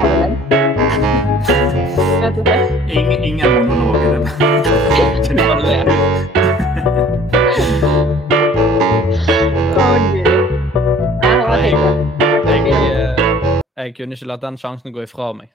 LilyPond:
<<
  \new Staff \with { instrumentName = "Clean electric guitar" } { \time 4/4 \key des \lydian \tempo 4 = 123 r4 <aes' des'' fes''>16 r4. r16 <aes' ces'' f''>16 r8. | \key a \major r4 <a' cis'' fis''>16 r4. r16 <fis' b' d''>16 r8. | r4 <f' a' d''>16 r4. r16 <e' a' cis''>16 r8. | r4 <fis' a' cis''>16 r4. r16 <fis' b' d''>16 r8. |
r4 <f' a' d''>16 r4. r16 <e' a' cis''>16 r8. | r4 <fis' a' cis''>16 r4. r16 <fis' b' d''>16 r8. | r4 <f' a' d''>16 r4. r16 <e' a' cis''>16 r8. | }
  \new Staff \with { instrumentName = "Reed electric piano" } { \time 4/4 \key des \lydian << { r2 r8 aes''8 f''4 | \key a \major r1 | r2 r8 cis''8 e''8 cis''8~ | cis''8 r8 e''8 fis''4 r4. |
r1 | r2 r8 e''8 fis''8 d''8~ | d''8 r2 r8 b'8 cis''8 | } \\ { <des' fes' aes' fes''>8 r8 <des' fes' aes' fes''>8 <ces' c' ees' aes' ees''>4 r8 <ces' f' aes' des''>8 r8 | <fis' a' cis''>8 r8 <fis' a' b'>8 r8 <fis' b' d''>8 r8 <fis' b' cis''>8 r8 | <f' a' d''>8 r8 <f' a' e''>8 <e' a' b' cis''>4 r4. | <fis' a' cis''>8 r4. <fis' b' d''>8 r8 <fis' b' cis''>8 r8 |
<f' a' d''>8 r8 <f' a' d''>8 <e' a' cis''>4 r8 <e' a' cis''>8 r8 | <fis' a' cis''>8 r8 <fis' a' b'>8 r8 <fis' b' d''>8 r4. | <f' a' d''>8 r8 <f' a' d''>8 <e' a' c'' cis''>4 r4. | } >> }
  \new Staff \with { instrumentName = "Reed electric piano" } { \clef bass \time 4/4 \key des \lydian des4. aes,4. des4 | \key a \major r2 b,4. r8 | d4. a,4. r4 | r2 b,4. r8 |
d4. a,4. r4 | r2 b,4. r8 | d4. a,4. r4 | }
  \new Staff \with { instrumentName = "Baritone saxophone" } { \clef bass \time 4/4 \key des \lydian fes,8 r4 ees,8 aes,8 r4 f,8 | \key a \major fis,8. r2 r8. e,8 | d,8 r4 e,8 fis,8 r4 e,8 | fis,8. r2 r8. e,8 |
d,8 r4 e,8 fis,8 r4 e,8 | fis,8. r2 r8. e,8 | d,8 r4 e,8 fis,8 r4 e,8 | }
  \new Staff \with { instrumentName = "Fingered electric bass" } { \clef bass \time 4/4 \key des \lydian des,4 des8 aes,,8 c,8 aes,,8 des,8 f,,16 r16 | \key a \major fis,,4 fis,8 cis,8 b,,8 a,,8 b,,16 r16 c,16 cis,16 | d,4 d8 a,,8 cis,8 b,,8 a,,8 f,,8 | fis,,4 fis,8 cis,8 b,,8 a,,8 b,,16 r16 c,16 cis,16 |
d,4 d8 a,,8 r16 a,16 fis,16 e,8 d,16 f,,8 | fis,,4 fis,8 cis,8 b,,8 a,,8 b,,16 r16 c,16 cis,16 | d,4 d8 a,,8 cis,8 b,,8 a,,8 f,,8 | }
>>